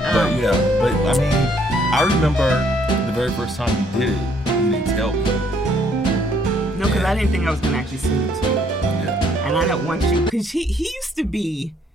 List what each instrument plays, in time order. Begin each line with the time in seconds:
Already playing: upright bass B1
0.00 fiddle D#5
0.12 upright bass A1, steel-string acoustic guitar C3 E3 G3 C4 E4 A4, fiddle D5, kick, ride
0.39 fiddle B4
0.51 upright bass G#1, steel-string acoustic guitar C3 E3 G3 C4 E4 A4, fiddle C5, kick, snare, hi-hat pedal, ride
0.79 fiddle A4
0.91 upright bass G1, steel-string acoustic guitar D3 F3 B3 D4 G4, fiddle B4, kick, ride
1.18 fiddle D5
1.30 upright bass A1, steel-string acoustic guitar D3 F3 B3 D4 G4, fiddle F5, kick, snare, hi-hat pedal, ride
1.56 fiddle A5, ride
1.70 upright bass B1, steel-string acoustic guitar D3 F3 B3 D4 G4, fiddle B5, kick, ride
1.96 fiddle D6
2.09 upright bass C#2, steel-string acoustic guitar D3 F3 B3 D4 G4, kick, snare, hi-hat pedal, ride
2.35 fiddle D#5, ride
2.49 upright bass C2, steel-string acoustic guitar C3 G3 B3 E4 G4, fiddle E5, kick, ride
2.88 upright bass D2, steel-string acoustic guitar C3 G3 B3 E4 G4, kick, snare, hi-hat pedal, ride
3.14 ride
3.27 upright bass E2, steel-string acoustic guitar C3 G3 B3 E4 G4, kick, ride
3.67 upright bass G2, steel-string acoustic guitar C3 G3 B3 E4 G4, kick, snare, hi-hat pedal, ride
3.92 upright piano G3 B3 C4 E4 G4, ride
4.06 upright bass C2, steel-string acoustic guitar C3 G3 B3 E4 G4, kick, ride
4.46 upright bass B1, steel-string acoustic guitar C3 G3 B3 E4 G4, hollow-body jazz guitar F4, kick, snare, hi-hat pedal, ride
4.73 hollow-body jazz guitar D#4
4.85 upright bass A1, steel-string acoustic guitar C3 G3 B3 E4 G4, hollow-body jazz guitar E4, kick, ride
5.14 hollow-body jazz guitar G4
5.25 upright bass G1, steel-string acoustic guitar C3 G3 B3 E4 G4, hollow-body jazz guitar B4, kick, snare, hi-hat pedal, ride
5.51 hollow-body jazz guitar G#4, ride
5.65 upright bass C2, steel-string acoustic guitar C3 E3 G3 C4 E4 A4, hollow-body jazz guitar A4, kick, ride
5.92 hollow-body jazz guitar C4
6.04 upright bass A1, steel-string acoustic guitar C3 E3 G3 C4 E4 A4, hollow-body jazz guitar E4, kick, snare, hi-hat pedal, ride
6.32 hollow-body jazz guitar G4
6.44 upright bass G1, steel-string acoustic guitar C3 E3 G3 C4 E4 A4, hollow-body jazz guitar A4, kick, ride
6.84 upright bass C2, steel-string acoustic guitar C3 E3 G3 C4 E4 A4, kick, snare, hi-hat pedal, ride
7.23 upright bass D2, steel-string acoustic guitar D3 A3 C4 F#4 A4, kick, ride
7.49 snare
7.63 upright bass D#2, steel-string acoustic guitar D3 A3 C4 F#4 A4, kick, snare, hi-hat pedal, ride
7.89 ride
8.02 upright bass E2, steel-string acoustic guitar D3 A3 C4 F#4 A4, hollow-body jazz guitar F#4, kick, ride
8.29 hollow-body jazz guitar A4
8.42 upright bass F#2, steel-string acoustic guitar D3 A3 C4 F#4 A4, hollow-body jazz guitar C5, kick, snare, hi-hat pedal, ride
8.57 hollow-body jazz guitar E5
8.68 hollow-body jazz guitar D5, ride
8.82 upright bass G2, steel-string acoustic guitar D3 F3 B3 D4 G4, hollow-body jazz guitar E5, kick, ride
9.08 hollow-body jazz guitar F5
9.21 upright bass F2, steel-string acoustic guitar D3 F3 B3 D4 G4, hollow-body jazz guitar E5, kick, snare, hi-hat pedal, ride
9.35 hollow-body jazz guitar D5
9.49 hollow-body jazz guitar C5
9.60 upright bass E2, steel-string acoustic guitar D3 F3 B3 D4 G4, hollow-body jazz guitar B4, kick, ride
9.87 hollow-body jazz guitar D4
10.00 upright bass D2, steel-string acoustic guitar D3 F3 B3 D4 G4, hollow-body jazz guitar F4, snare, hi-hat pedal
10.13 snare
10.26 snare